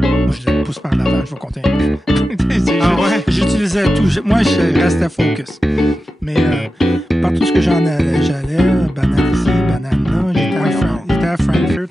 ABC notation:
X:1
M:4/4
L:1/16
Q:1/4=102
K:Amix
V:1 name="Clean electric guitar"
[DAc] z2 [DAc] z3 [DAc] z3 [DAd] z2 [DAd] z | z2 [DAc] z [DAc] z2 [DAc] z2 [DAc] z3 [DAc] z | [DFA] z2 [DFA] z3 [DFA] z3 [DFB] z2 [DFB] z | z2 [DFA] z [DFA] z2 [DFA] z2 [DFA] z3 [DFA] z |
[G,CF]2 z4 [G,CG] [G,CG] [G,CF] z2 [G,CG] z2 [G,CF] z |]
V:2 name="Slap bass" clef=bass
B,,,2 z D,, z2 B,,,2 z3 =C,, D,, z C,, z | B,,,2 z A,,, z2 B,,,2 z2 F,,,2 z B,,, F,, =F,, | E,,2 z A,, z2 D,,2 z3 E,, A,, z =F,, z | E,,2 z D,, z2 E,,2 z2 B,,,2 z =C,, B,,, _B,,, |
A,,,2 z C,, A,,, z A,, z2 A,,, z A,,, z C,, E,, ^D,, |]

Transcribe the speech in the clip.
Moi, je le pousse par l'avant, je vais compter un but. Ah ouais? J'utilisais tout. Moi, je restais focus. Mais euh, partout ce que j'en allais, j'allais, banane ici, banane là. J'étais à, Voyons Fra- donc. j'étais à Frankfurt,